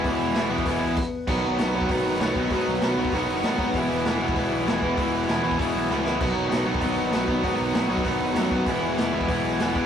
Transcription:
<<
  \new Staff \with { instrumentName = "Overdriven electric guitar" } { \clef bass \time 4/4 \key b \major \tempo 4 = 195 <e gis b e'>4 <e gis b e'>8 <e gis b e'>8 <e gis b e'>4 r4 | <b, dis fis b dis'>4 <b, dis fis b dis'>8 <b, dis fis b dis'>8 <b, dis fis b dis'>4 <b, dis fis b dis'>8 <b, dis fis b dis'>8 | <b, dis fis b dis'>4 <b, dis fis b dis'>8 <b, dis fis b dis'>8 <b, dis fis b dis'>4 <b, dis fis b dis'>8 <b, dis fis b dis'>8 | <e gis b e'>4 <e gis b e'>8 <e gis b e'>8 <e gis b e'>4 <e gis b e'>8 <e gis b e'>8 |
<e gis b e'>4 <e gis b e'>8 <e gis b e'>8 <e gis b e'>4 <e gis b e'>8 <e gis b e'>8 | <b, dis fis b dis'>4 <b, dis fis b dis'>8 <b, dis fis b dis'>8 <b, dis fis b dis'>4 <b, dis fis b dis'>8 <b, dis fis b dis'>8 | <b, dis fis b dis'>4 <b, dis fis b dis'>8 <b, dis fis b dis'>8 <b, dis fis b dis'>4 <b, dis fis b dis'>8 <b, dis fis b dis'>8 | <e gis b e'>4 <e gis b e'>8 <e gis b e'>8 <e gis b e'>4 <e gis b e'>8 <e gis b e'>8 | }
  \new Staff \with { instrumentName = "Overdriven electric guitar" } { \clef bass \time 4/4 \key b \major <e, b, e>4 <e, b, e>8 <e, b, e>8 <e, b, e>4 r4 | <b, fis b>4 <b, fis b>8 <b, fis b>8 <b, fis b>4 <b, fis b>8 <b, fis b>8 | <b, fis b>4 <b, fis b>8 <b, fis b>8 <b, fis b>4 <b, fis b>8 <b, fis b>8 | <e, b, e>4 <e, b, e>8 <e, b, e>8 <e, b, e>4 <e, b, e>8 <e, b, e>8 |
<e, b, e>4 <e, b, e>8 <e, b, e>8 <e, b, e>4 <e, b, e>8 <e, b, e>8 | <b, fis b>4 <b, fis b>8 <b, fis b>8 <b, fis b>4 <b, fis b>8 <b, fis b>8 | <b, fis b>4 <b, fis b>8 <b, fis b>8 <b, fis b>4 <b, fis b>8 <b, fis b>8 | <e, b, e>4 <e, b, e>8 <e, b, e>8 <e, b, e>4 <e, b, e>8 <e, b, e>8 | }
  \new Staff \with { instrumentName = "Picked electric bass" } { \clef bass \time 4/4 \key b \major cis,8 e,,8 e,,8 e,,8 e,,8 cis,8 r4 | b,,8 b,,8 b,,8 b,,8 b,,8 fis,,8 b,,4 | gis,8 b,,8 b,,8 b,,8 b,,8 fis,,8 gis,4 | e,,8 e,,8 e,,8 e,,8 e,,8 b,,8 e,,4 |
cis,8 e,,8 e,,8 e,,8 e,,8 b,,8 cis,4 | b,,8 b,,8 b,,8 b,,8 b,,8 fis,,8 b,,4 | gis,8 b,,8 b,,8 b,,8 b,,8 fis,,8 fis,4 | e,,8 e,,8 e,,8 e,,8 e,,8 b,,8 e,,4 | }
  \new DrumStaff \with { instrumentName = "Drums" } \drummode { \time 4/4 <hho bd>4 <hho sn>8. bd16 <hho bd>4 <cymc bd>4 | <cymc bd>4 <hho sn>8. bd16 <hho bd>4 <hho sn>8 bd8 | <hho bd>4 <hho sn>8. bd16 <hho bd>4 <hho sn>8 bd8 | <hho bd>4 <hho sn>8. bd16 <hho bd>4 <hho sn>8 bd8 |
<hho bd>4 <hho sn>8. bd16 <hho bd>4 sn8 sn8 | <cymc bd>4 <hho sn>8. bd16 <hho bd>4 <hho sn>8 bd8 | <hho bd>4 <hho sn>8. bd16 <hho bd>4 <hho sn>8 bd8 | <hho bd>4 <hho sn>8. bd16 <hho bd>4 <hho sn>8 bd8 | }
>>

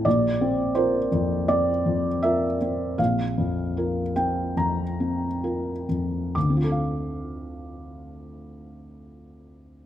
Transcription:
\new Staff \with { instrumentName = "Felt piano" } { \time 4/4 \key d \minor \tempo 4 = 72 << { d''4 c''4 d''4 e''4 | f''4. g''8 bes''4. r8 | <d, d c' f' a' f'' d'''>1 | } \\ { bes,,8 c'8 <f' bes'>8 f,8 c'8 f,8 <f' bes'>8 c'8 | bes,,8 f,8 <f' bes'>8 c'8 f,8 c'8 <f' bes'>8 f,8 | r1 | } >> }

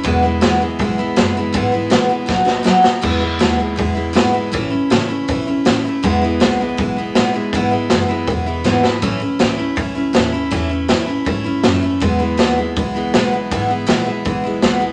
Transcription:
<<
  \new Staff \with { instrumentName = "Steel-string acoustic guitar" } { \time 4/4 \key e \major \tempo 4 = 160 <e, b, e gis b e'>8 <e gis b e'>8 <e, b, e gis b e'>8 <e gis b e'>8 <e gis b e'>8 <e gis b e'>8 <e, b, e gis b e'>8 <e gis b e'>8 | <e, b, e gis b e'>8 <e gis b e'>8 <e, b, e gis b e'>8 <e gis b e'>8 <fis b dis' fis'>8 <b dis' fis'>8 <b, fis b dis' fis'>8 <b dis' fis'>8 | <e, b, e gis b e'>8 <e gis b e'>8 <e, b, e gis b e'>8 <e gis b e'>8 <e gis b e'>8 <e gis b e'>8 <e, b, e gis b e'>8 <e gis b e'>8 | <a, e a cis' e'>8 <a cis' e'>8 <a, e a cis' e'>8 <a cis' e'>8 <e a cis' e'>8 <a cis' e'>8 <a, e a cis' e'>8 <a cis' e'>8 |
<e, b, e gis b e'>8 <e gis b e'>8 <e, b, e gis b e'>8 <e gis b e'>8 <e gis b e'>8 <e gis b e'>8 <e, b, e gis b e'>8 <e gis b e'>8 | <e, b, e gis b e'>8 <e gis b e'>8 <e, b, e gis b e'>8 <e gis b e'>8 <e gis b e'>8 <e gis b e'>8 <e, b, e gis b e'>8 <e gis b e'>8 | <a, e a cis' e'>8 <a cis' e'>8 <a, e a cis' e'>8 <a cis' e'>8 <e a cis' e'>8 <a cis' e'>8 <a, e a cis' e'>8 <a cis' e'>8 | <a, e a cis' e'>8 <a cis' e'>8 <a, e a cis' e'>8 <a cis' e'>8 <e a cis' e'>8 <a cis' e'>8 <a, e a cis' e'>8 <a cis' e'>8 |
<e, b, e gis b e'>8 <e gis b e'>8 <e, b, e gis b e'>8 <e gis b e'>8 <e gis b e'>8 <e gis b e'>8 <e, b, e gis b e'>8 <e gis b e'>8 | <e, b, e gis b e'>8 <e gis b e'>8 <e, b, e gis b e'>8 <e gis b e'>8 <e gis b e'>8 <e gis b e'>8 <e, b, e gis b e'>8 <e gis b e'>8 | }
  \new Staff \with { instrumentName = "Double bass" } { \clef bass \time 4/4 \key e \major e,,2 b,,4 fis,,4 | gis,,4 a,,4 b,,2 | e,4 dis,4 e,4 gis,4 | a,4 cis4 b,4 a,4 |
e,4 cis,4 b,,4 a,,4 | gis,,4 fis,,4 e,,4 gis,,4 | a,,8 a,,8 cis,4 cis,4 dis,4 | e,4 a,4 gis,4 fis,4 |
e,4 dis,4 cis,4 b,,4 | gis,,4 ais,,4 b,,4 cis,4 | }
  \new DrumStaff \with { instrumentName = "Drums" } \drummode { \time 4/4 <hho bd>4 <hho sn>4 <hho bd>4 <hho sn>4 | <hho bd>4 <hho sn>4 <bd sn>8 sn8 sn8 sn8 | <cymc bd>4 <hho sn>4 <hho bd>4 <hho sn>4 | <hho bd>4 <hho sn>4 <hho bd>4 <hho sn>4 |
<hho bd>4 <hho sn>4 <hho bd>4 <hho sn>4 | <hho bd>4 <hho sn>4 <hho bd>4 sn8 sn8 | <hho bd>4 <hho sn>4 <hho bd>4 <hho sn>4 | <hho bd>4 <hho sn>4 <hho bd>4 <hho sn>4 |
<hho bd>4 <hho sn>4 <hho bd>4 <hho sn>4 | <hho bd>4 <hho sn>4 <hho bd>4 <hho sn>4 | }
>>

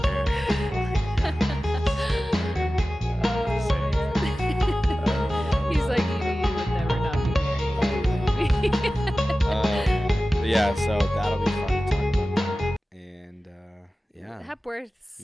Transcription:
<<
  \new Staff \with { instrumentName = "Clean electric guitar" } { \time 4/4 \key cis \mixolydian \tempo 4 = 131 cis''8 ais'8 gis'8 fis'8 gis'4 ais'8 gis'8 | cis''8 ais'8 gis'8 fis'8 gis'4 ais'8 gis'8 | cis''8 ais'8 gis'8 fis'8 gis'4 ais'8 gis'8 | cis''8 ais'8 gis'8 fis'8 gis'4 ais'8 gis'8 |
cis''8 ais'8 gis'8 fis'8 gis'4 ais'8 gis'8 | cis''8 ais'8 gis'8 fis'8 gis'4 ais'8 gis'8 | cis''8 ais'8 gis'8 fis'8 gis'4 ais'8 gis'8 | }
  \new Staff \with { instrumentName = "Fingered electric bass" } { \clef bass \time 4/4 \key cis \mixolydian cis,4 cis,8 ais,,8 gis,,8 dis,8 cis,8 dis,8 | cis,4 eis,8 dis,4 ais,,4 b,,8 | cis,4 cis,8 ais,,8 gis,,8 dis,8 cis,8 dis,8 | cis,4 eis,8 dis,4 ais,,4 b,,8 |
cis,4. ais,,8 gis,,8 cis,4 b,,8 | cis,4. ais,,8 gis,,8 dis,4 eis,,8 | fis,,4. fis,,8 cis,8 fis,4 eis,,8 | }
  \new DrumStaff \with { instrumentName = "Drums" } \drummode { \time 4/4 <hh bd>8 <hh bd>8 <hh sn>8 hh8 <hh bd>8 <hh bd sn>8 <hh sn>8 hho8 | <hh bd>8 <hh bd>8 <hh sn>8 hh8 <hh bd>8 hh8 <hh sn>8 hho8 | <hh bd>8 <hh bd>8 <hh sn>8 hh8 <hh bd>8 <hh bd>8 <hh sn>8 hho8 | <hh bd>8 <hh bd>8 <hh sn>8 hh8 <bd sn>16 sn8 tommh16 toml8 tomfh16 tomfh16 |
<cymc bd>8 hh8 <hh sn>8 <hh bd>8 <hh bd>8 <hh bd sn>8 <hh sn>8 hh8 | hh8 <hh bd>8 <hh sn>8 <hh bd>8 <hh bd>8 <hh bd sn>8 <hh sn>8 hh8 | <hh bd>8 hh8 <hh sn>8 <hh bd>8 <hh bd>8 <hh bd>8 <hh sn>8 hh8 | }
>>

